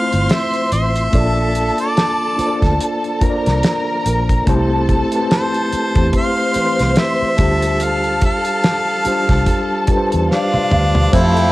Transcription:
0.00 1.15 A3 medium
0.00 1.16 C4 medium
0.00 1.16 E4 soft
0.00 1.14 F4 soft
0.00 1.10 C5 medium
0.00 1.16 C5 medium
0.00 0.33 F5 medium
0.00 1.11 C6 medium
0.12 0.28 G1 medium
0.12 closed hi-hat soft
0.29 0.72 E5 medium
0.29 snare medium
0.29 closed hi-hat medium
0.54 closed hi-hat soft
0.72 1.07 A1 medium
0.72 1.76 E5 medium
0.72 closed hi-hat medium
0.96 closed hi-hat soft
1.12 1.69 A#1 medium
1.12 2.04 A#3 medium
1.12 2.05 D4 medium
1.12 2.05 F4 medium
1.12 3.18 A4 medium
1.12 2.06 A4 medium
1.12 2.06 D5 medium
1.12 3.18 A5 medium
1.12 kick medium
1.12 closed hi-hat medium
1.55 closed hi-hat medium
1.78 2.59 D5 medium
1.78 closed hi-hat soft
1.97 snare medium
1.97 closed hi-hat medium
2.36 3.01 A#3 medium
2.36 3.01 D4 medium
2.36 3.02 F4 medium
2.36 3.02 A4 medium
2.36 2.47 C5 medium
2.36 muted fingered electric bass stroke soft
2.36 closed hi-hat medium
2.46 3.06 D5 medium
2.62 2.78 D2 medium
2.62 kick medium
2.62 snare soft
2.62 closed hi-hat soft
2.81 closed hi-hat medium
3.04 closed hi-hat soft
3.20 4.13 A#3 medium
3.20 4.13 D4 medium
3.20 4.13 F4 medium
3.20 4.44 A#4 medium
3.20 4.14 A#4 medium
3.20 3.30 C5 medium
3.20 4.44 A#5 medium
3.20 muted fingered electric bass stroke soft
3.20 kick medium
3.20 closed hi-hat medium
3.30 4.18 D5 medium
3.46 3.61 C2 medium
3.46 snare soft
3.46 closed hi-hat soft
3.63 snare medium
3.63 closed hi-hat medium
4.06 4.41 A#1 medium
4.06 closed hi-hat medium
4.29 kick medium
4.29 closed hi-hat soft
4.45 5.03 C2 medium
4.45 4.93 A3 medium
4.45 4.93 C4 medium
4.45 4.93 E4 medium
4.45 4.94 G4 medium
4.45 6.10 A4 medium
4.45 6.10 A5 medium
4.45 kick medium
4.45 closed hi-hat medium
4.49 4.94 C5 loud
4.89 kick medium
4.89 closed hi-hat medium
5.12 5.70 A3 medium
5.12 5.70 C4 medium
5.12 5.71 E4 medium
5.12 5.71 G4 medium
5.12 5.20 B4 soft
5.12 closed hi-hat soft
5.22 5.75 C5 medium
5.31 6.11 C5 medium
5.31 snare medium
5.31 closed hi-hat medium
5.54 closed hi-hat soft
5.73 muted fingered electric bass stroke soft
5.73 closed hi-hat medium
5.95 6.11 E2 medium
5.95 6.40 A3 medium
5.95 6.41 C4 medium
5.95 6.41 E4 medium
5.95 6.42 G4 medium
5.95 6.42 C5 medium
5.95 kick medium
5.95 closed hi-hat soft
6.13 7.37 C5 medium
6.13 7.37 C6 medium
6.13 kick medium
6.13 closed hi-hat medium
6.17 7.01 F5 medium
6.54 7.39 E3 medium
6.54 7.39 A3 medium
6.54 7.39 C4 soft
6.54 7.39 G4 medium
6.54 6.64 B4 soft
6.54 muted fingered electric bass stroke soft
6.54 closed hi-hat medium
6.64 7.41 C5 medium
6.79 6.95 C2 medium
6.79 snare soft
6.79 closed hi-hat soft
6.96 7.85 E5 medium
6.96 snare medium
6.96 closed hi-hat medium
7.22 muted fingered electric bass stroke soft
7.38 8.29 D2 medium
7.38 8.74 G3 medium
7.38 8.74 D4 medium
7.38 8.75 F4 medium
7.38 8.74 G4 medium
7.38 10.26 A4 medium
7.38 8.75 C5 medium
7.38 10.26 A5 medium
7.38 kick medium
7.38 closed hi-hat medium
7.62 closed hi-hat soft
7.80 8.24 F5 medium
7.80 closed hi-hat medium
8.04 closed hi-hat soft
8.22 9.86 F5 medium
8.22 kick medium
8.22 closed hi-hat medium
8.45 closed hi-hat soft
8.64 snare loud
8.64 closed hi-hat medium
9.04 9.68 G3 medium
9.04 9.69 D4 medium
9.04 9.69 F4 medium
9.04 9.69 G4 medium
9.04 9.70 C5 medium
9.04 muted fingered electric bass stroke soft
9.04 closed hi-hat medium
9.29 9.44 C2 medium
9.29 kick medium
9.29 snare soft
9.29 closed hi-hat soft
9.46 kick medium
9.46 closed hi-hat medium
9.87 10.79 G3 medium
9.87 10.80 D4 medium
9.87 10.81 F4 medium
9.87 10.81 G4 medium
9.87 9.97 B4 medium
9.87 muted fingered electric bass stroke soft
9.87 kick medium
9.87 closed hi-hat medium
9.97 10.84 C5 medium
10.12 10.28 E2 medium
10.12 closed hi-hat soft
10.30 11.11 D4 medium
10.30 11.12 F4 medium
10.30 11.11 F5 medium
10.30 snare soft
10.54 muted fingered electric bass stroke soft
10.54 high tom soft
10.71 11.08 D2 medium
10.71 mid tom medium
10.95 floor tom medium
11.12 11.52 F2 loud
11.12 11.52 F3 medium
11.12 11.52 G3 medium
11.12 11.52 A3 medium
11.12 11.31 C4 medium
11.12 11.52 C4 medium
11.12 11.31 E4 medium
11.12 11.52 E4 loud
11.12 11.52 G4 medium
11.12 11.52 A4 loud
11.12 11.32 A4 medium
11.12 11.52 C5 loud
11.12 11.52 F5 loud
11.12 kick loud
11.12 closed hi-hat medium
11.37 closed hi-hat soft

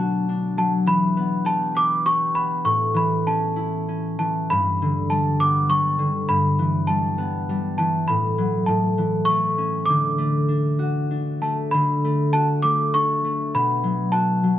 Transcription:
0.00 0.91 B2 medium
0.00 0.56 F#3 soft
0.00 2.13 A3 soft
0.00 0.28 D4 soft
0.00 1.51 F#4 soft
0.00 0.40 A4 soft
0.00 0.57 A5 medium
0.29 3.09 D4 soft
0.57 0.91 F#3 soft
0.57 0.71 A5 medium
0.86 2.70 E3 medium
0.86 1.48 B5 medium
1.17 2.34 B3 soft
1.45 2.05 G4 soft
1.45 1.77 A5 medium
1.75 3.80 B4 soft
1.75 2.07 D6 medium
2.06 4.41 G4 medium
2.06 2.36 C#6 medium
2.34 5.40 B3 medium
2.34 2.66 B5 medium
2.65 4.54 A2 medium
2.65 2.96 C#6 medium
2.94 4.18 E3 soft
2.94 3.24 B5 medium
3.27 3.88 C#4 soft
3.27 4.18 A5 medium
3.56 6.17 E4 soft
3.88 4.88 C#4 soft
4.19 4.54 E3 soft
4.19 4.50 A5 medium
4.50 6.28 G2 medium
4.50 5.12 B5 medium
4.82 5.97 D3 soft
5.10 5.69 G3 soft
5.10 5.38 A5 medium
5.40 7.17 B3 soft
5.40 5.71 D6 medium
5.70 6.04 G3 soft
5.70 6.25 C#6 medium
5.99 6.34 D3 soft
6.29 8.13 G2 medium
6.29 6.90 B5 medium
6.59 7.77 E3 soft
6.87 7.48 G3 soft
6.87 7.77 A5 medium
7.18 10.28 B3 soft
7.49 8.13 G3 soft
7.78 8.13 E3 soft
7.78 8.06 A5 medium
8.08 8.67 A2 medium
8.08 8.69 B5 medium
8.38 8.72 F#3 medium
8.66 9.92 A2 medium
8.66 9.28 A5 medium
8.98 9.92 E3 soft
9.25 10.18 A3 soft
9.25 9.88 C#6 medium
9.58 9.95 C#4 medium
9.86 11.73 D3 medium
9.86 11.05 D6 medium
10.18 11.41 A3 soft
10.48 11.10 D4 soft
10.79 12.33 F#4 soft
11.11 12.94 D4 soft
11.42 12.04 A3 soft
11.42 11.55 A5 medium
11.71 13.58 D3 medium
11.71 12.29 B5 medium
12.04 12.64 A3 soft
12.33 14.12 F#4 soft
12.33 12.47 A5 medium
12.62 13.24 A3 soft
12.62 12.94 D6 medium
12.94 14.58 D4 soft
12.94 13.49 C#6 medium
13.24 14.58 A3 soft
13.54 14.58 B2 medium
13.54 14.15 B5 medium
13.84 14.42 F#3 soft
14.12 14.58 F#4 soft
14.12 14.58 A5 medium
14.43 14.58 F#3 soft

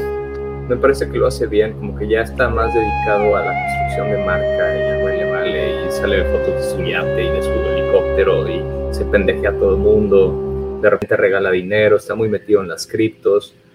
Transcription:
0.00 10.84 C#2 medium
0.00 1.34 G#4 medium
2.53 2.64 A#4 medium
2.62 3.26 G#5 medium
3.25 3.85 F5 medium
3.77 10.84 G4 medium
3.85 3.94 F5 medium
3.92 5.61 D#5 medium
5.60 6.11 C#5 medium
6.10 6.72 C5 medium
7.01 9.10 C#5 medium

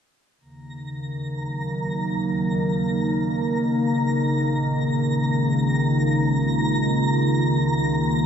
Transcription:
0.40 3.81 D#2 medium
0.40 8.25 C#3 medium
0.40 8.25 D#3 medium
0.40 8.25 A#3 medium
0.40 8.25 A#5 medium
0.40 8.25 A#6 medium
1.27 3.87 F#3 medium
1.27 7.27 A#4 medium
1.40 7.27 A#3 medium
1.98 5.19 D#4 medium
3.88 7.21 A#1 medium
4.78 8.25 G#3 medium
5.41 8.25 F4 medium
7.27 8.25 C#2 medium

